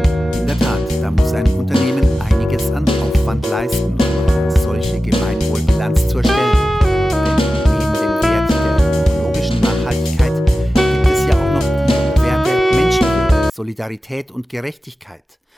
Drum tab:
HH |x-x-x-x-x-x-x-o-|x-x-x-x-x-x-x-x-|x-x-x-xxx-x-x-x-|x-x-x-xxx-x-x-xx|
SD |---oo-------o---|----o-------o---|----o-------o---|---ooo------o---|
BD |o-------o-o---o-|o-----o-------o-|o-------o-o---o-|o-----o-------o-|

HH |x-x-x-xxx-x-x-xx|x-x-x-x-x-x-x-xx|
SD |---oo-------o---|----o-------o---|
BD |o-------o-o---o-|o-----o-------o-|